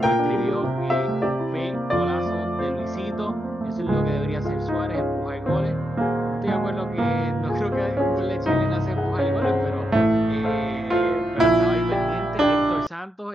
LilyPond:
\new Staff \with { instrumentName = "Grand piano" } { \time 3/4 \key f \major \tempo 4 = 119 << { <bes' g''>4. <g' e''>8 <g' d''>4 | <f' d''>4 <f' c''>4 r4 | \key des \major aes4. ees'8 des'4 | c'4 bes4 aes4 |
bes4. c'8 des'4 | ees'4. des'8 c'4 | \key f \major a2 f'4 | e'2 d'4 | } \\ { bes,16 d'16 g16 g'16 c16 f'16 c'16 a16 c16 e'16 c'16 bes16 | f,16 c'16 a16 f16 c'16 a16 c'16 a16 bes16 c'16 a16 f16 | <des,, des,>4 <f' aes' f''>4 <f' aes' f''>4 | <ees,, ees,>4 <ges' aes' aes''>4 <ges' aes' aes''>4 |
<des,, des,>4 <f' aes' aes''>4 <f' aes' aes''>4 | <c,, c,>4 <aes' ges''>4 <aes' ges''>4 | <a,, a,>4 <a' c'' f''>4 <a' c'' f''>4 | <bes,, bes,>4 <g' d'' g''>4 <g' d'' g''>4 | } >> }